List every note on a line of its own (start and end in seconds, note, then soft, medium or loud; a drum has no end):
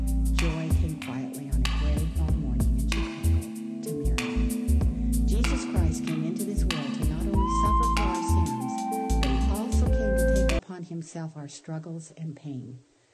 0.00 0.49 A1 medium
0.00 2.25 G3 medium
0.00 7.30 A3 medium
0.00 2.25 C4 loud
0.08 shaker medium
0.26 shaker soft
0.39 finger snap loud
0.39 shaker soft
0.70 0.84 E2 loud
0.70 kick loud
0.70 shaker medium
0.89 shaker soft
1.02 finger snap soft
1.02 shaker soft
1.34 shaker medium
1.52 1.85 A1 medium
1.52 shaker soft
1.65 finger snap loud
1.65 shaker soft
1.83 1.93 C2 medium
1.97 kick loud
1.97 shaker medium
2.15 2.25 D2 medium
2.15 shaker soft
2.28 3.02 A1 loud
2.28 7.30 D3 medium
2.28 2.45 A3 medium
2.28 7.30 B3 loud
2.28 kick loud
2.28 shaker soft
2.60 kick loud
2.60 shaker medium
2.79 shaker soft
2.92 3.22 E4 medium
2.92 finger snap loud
2.92 shaker soft
3.23 3.37 E2 medium
3.23 3.40 A3 medium
3.23 shaker medium
3.42 shaker soft
3.56 shaker soft
3.86 4.03 A4 medium
3.86 shaker medium
4.04 4.14 A1 loud
4.04 shaker soft
4.18 4.34 B3 medium
4.18 finger snap medium
4.18 shaker soft
4.36 4.46 A1 medium
4.36 4.48 A3 medium
4.50 4.67 A3 medium
4.50 shaker medium
4.68 4.78 D2 medium
4.68 shaker soft
4.81 5.54 A1 medium
4.81 4.98 A3 medium
4.81 kick loud
4.81 shaker soft
5.13 shaker medium
5.31 shaker soft
5.44 5.75 E4 medium
5.44 finger snap loud
5.44 shaker soft
5.76 5.89 E2 loud
5.76 5.93 A3 medium
5.76 kick loud
5.76 shaker medium
5.94 shaker soft
6.07 finger snap soft
6.07 shaker soft
6.39 6.55 B3 medium
6.39 shaker medium
6.57 6.67 A1 loud
6.57 shaker soft
6.71 6.81 A3 medium
6.71 finger snap medium
6.71 shaker soft
6.89 7.02 A3 medium
7.02 7.26 A1 medium
7.02 7.20 B3 loud
7.02 kick loud
7.02 shaker medium
7.20 7.28 E4 medium
7.20 shaker soft
7.33 8.07 A1 medium
7.33 10.59 G3 medium
7.33 10.59 A3 medium
7.33 7.51 A3 medium
7.33 10.59 C4 loud
7.33 7.94 C6 loud
7.33 kick loud
7.33 shaker soft
7.65 kick loud
7.65 shaker medium
7.83 open hi-hat medium
7.83 shaker soft
7.96 8.27 E4 medium
7.96 8.62 A5 medium
7.96 finger snap medium
7.96 shaker soft
8.15 open hi-hat soft
8.29 8.42 E2 medium
8.29 8.46 A3 medium
8.29 shaker medium
8.46 open hi-hat soft
8.46 shaker soft
8.61 9.55 G5 medium
8.61 shaker soft
8.78 open hi-hat soft
8.91 9.09 A4 medium
8.91 shaker medium
9.10 9.43 A1 loud
9.10 open hi-hat soft
9.10 shaker soft
9.23 9.39 C4 medium
9.23 finger snap medium
9.23 shaker soft
9.41 9.51 C2 medium
9.41 9.53 A3 medium
9.41 open hi-hat soft
9.55 9.72 A3 medium
9.55 shaker medium
9.72 9.83 D2 medium
9.72 open hi-hat medium
9.72 shaker soft
9.86 10.59 A1 loud
9.86 10.03 A3 medium
9.86 10.52 C5 loud
9.86 kick loud
9.86 shaker soft
10.18 shaker medium
10.36 open hi-hat medium
10.36 shaker soft
10.49 10.59 E4 medium
10.49 10.59 E5 medium
10.49 finger snap medium
10.49 shaker soft